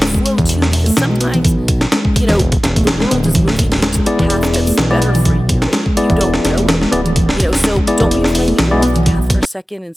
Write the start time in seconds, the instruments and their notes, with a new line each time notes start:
Already playing: analog synth bass D1
0.02 reed electric piano G#3, snare, closed hi-hat
0.14 kick
0.26 closed hi-hat
0.38 analog synth bass E1, reed electric piano E3, kick, closed hi-hat
0.49 closed hi-hat
0.62 snare
0.73 closed hi-hat, open hi-hat
0.86 reed electric piano A3, closed hi-hat
0.97 analog synth bass B1, reed electric piano E3, snare, closed hi-hat
1.10 reed electric piano G#3
1.20 reed electric piano B3, closed hi-hat
1.34 reed electric piano E3, closed hi-hat
1.45 reed electric piano E3, kick, closed hi-hat
1.68 kick, closed hi-hat
1.81 snare, closed hi-hat
1.92 reed electric piano G#3, snare, closed hi-hat
2.05 kick
2.16 kick, closed hi-hat
2.28 analog synth bass E1, reed electric piano E3, snare, closed hi-hat
2.39 kick, closed hi-hat
2.52 kick, closed hi-hat
2.63 analog synth bass E1, snare, closed hi-hat
2.76 reed electric piano A3, kick, closed hi-hat
2.87 reed electric piano E3, snare, closed hi-hat
3.00 reed electric piano G#3, snare
3.11 analog synth bass D1, reed electric piano B3, closed hi-hat
3.24 reed electric piano E3, closed hi-hat
3.35 reed electric piano E3, kick, closed hi-hat
3.48 snare
3.59 kick, closed hi-hat
3.72 snare, closed hi-hat
3.82 reed electric piano G#3, snare, closed hi-hat
3.95 kick
4.06 tine electric piano B3 E4 G#4 D5, closed hi-hat
4.19 analog synth bass E1, reed electric piano E3, kick, closed hi-hat
4.30 closed hi-hat
4.43 snare
4.54 closed hi-hat, open hi-hat
4.67 reed electric piano A3, closed hi-hat
4.78 analog synth bass B1, reed electric piano E3, snare, closed hi-hat
4.91 reed electric piano G#3, tine electric piano B3 E4 G#4 D5
5.02 reed electric piano B3, closed hi-hat
5.14 reed electric piano E3, closed hi-hat
5.25 reed electric piano E3, kick, closed hi-hat
5.49 kick, closed hi-hat
5.62 snare, closed hi-hat
5.73 reed electric piano G#3, snare, closed hi-hat
5.86 kick
5.97 tine electric piano B3 E4 G#4 D5, closed hi-hat
6.10 analog synth bass E1, reed electric piano E3, kick, closed hi-hat
6.21 closed hi-hat
6.34 snare
6.44 analog synth bass E1, snare, closed hi-hat
6.57 reed electric piano A3, closed hi-hat
6.68 reed electric piano E3, snare, closed hi-hat
6.81 reed electric piano G#3, snare
6.92 analog synth bass D1, reed electric piano B3, tine electric piano B3 E4 G#4 D5, closed hi-hat
7.05 reed electric piano E3, closed hi-hat
7.16 reed electric piano E3, kick, closed hi-hat
7.29 snare
7.40 kick, closed hi-hat
7.53 snare, closed hi-hat
7.63 reed electric piano G#3, snare, closed hi-hat
7.76 kick
7.87 tine electric piano B3 E4 G#4 D5, closed hi-hat
8.00 analog synth bass E1, reed electric piano E3, kick, closed hi-hat
8.11 closed hi-hat
8.24 snare
8.35 closed hi-hat, open hi-hat
8.47 reed electric piano A3, closed hi-hat
8.58 analog synth bass B1, reed electric piano E3, snare, closed hi-hat
8.71 reed electric piano G#3, tine electric piano B3 E4 G#4 D5
8.82 reed electric piano B3, closed hi-hat
8.95 reed electric piano E3, closed hi-hat
9.06 reed electric piano E3, kick, closed hi-hat
9.30 kick, closed hi-hat